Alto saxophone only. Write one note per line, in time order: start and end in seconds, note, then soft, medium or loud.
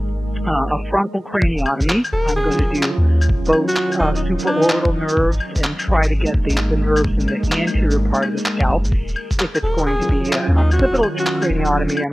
2.13 2.34 A#4 loud
2.36 2.75 G#4 medium
3.68 3.92 F#4 medium
3.99 4.09 D#4 medium
4.16 4.21 D#4 medium
4.47 4.85 D#4 loud
9.63 9.85 A#4 medium
9.86 10.25 G#4 medium
10.57 10.69 D#4 loud
10.72 10.96 F#4 medium
11.20 11.43 F#4 medium